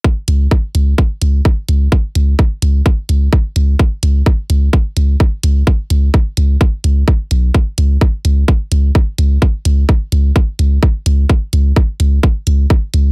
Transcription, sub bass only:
0.28 0.47 C#2 loud
0.75 0.94 C#2 medium
1.22 1.41 C#2 medium
1.69 1.88 C#2 medium
2.15 2.34 C#2 loud
2.62 2.81 C#2 medium
3.09 3.28 C#2 medium
3.56 3.75 C#2 loud
4.03 4.22 C#2 loud
4.50 4.69 C#2 medium
4.97 5.16 C#2 medium
5.44 5.63 C#2 medium
5.90 6.09 C#2 loud
6.37 6.56 C#2 loud
6.84 7.03 C#2 medium
7.31 7.50 B1 medium
7.78 7.97 C#2 loud
8.25 8.44 C#2 medium
8.72 8.91 C#2 medium
9.18 9.37 C#2 loud
9.65 9.84 C#2 loud
10.12 10.31 C#2 medium
10.59 10.78 C#2 medium
11.06 11.25 C#2 medium
11.53 11.72 C#2 loud
12.00 12.19 C#2 medium
12.47 12.66 C#2 medium
12.94 13.12 C#2 medium

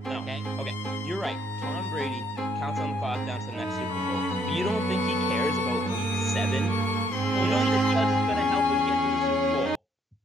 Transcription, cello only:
0.04 1.10 G#2 medium
1.23 2.23 G#2 medium
2.36 3.39 G#2 medium
3.52 5.91 F#2 medium
5.90 7.10 G2 medium
7.11 8.32 G#2 medium
8.34 9.62 E2 medium
9.65 9.75 F#2 medium

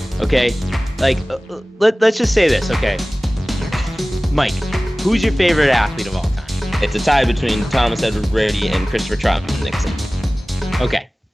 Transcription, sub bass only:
0.11 0.42 F#1 medium
0.49 0.80 F#1 loud
0.87 1.03 F#1 medium
1.12 1.20 F#1 loud
2.49 2.80 F#1 loud
2.86 3.03 F#1 medium
3.12 3.20 F#1 loud
3.49 3.66 F#1 medium
3.74 3.83 C#2 loud
4.12 4.43 F#1 medium
4.49 4.80 F#1 loud
4.87 5.04 F#1 medium
5.12 5.20 F#1 loud
5.49 5.66 F#1 medium
5.74 5.83 C#2 loud
6.12 6.43 F#1 medium
6.49 6.80 F#1 loud
6.87 7.03 F#1 medium
7.12 7.20 F#1 loud
7.49 7.66 F#1 medium
7.74 7.83 C#2 loud
8.12 8.43 F#1 medium
8.49 8.80 F#1 loud
8.87 9.03 F#1 medium
9.11 9.20 F#1 loud
9.49 9.66 C#2 loud
9.74 10.05 C#2 loud
10.12 10.20 F#1 loud
10.48 10.80 F#1 loud
10.87 10.96 F#1 medium

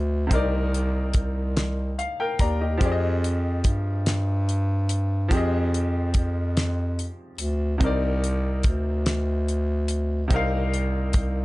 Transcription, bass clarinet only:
0.00 0.33 D2 medium
0.32 1.11 C2 loud
1.15 2.09 C2 medium
2.40 2.77 D#2 medium
2.81 3.60 F2 loud
3.65 5.27 G2 medium
5.31 6.11 F2 loud
6.15 7.13 F2 medium
7.39 7.83 D2 medium
7.81 8.61 C2 loud
8.65 10.33 D2 medium
10.31 11.10 C2 loud
11.15 11.44 C2 medium

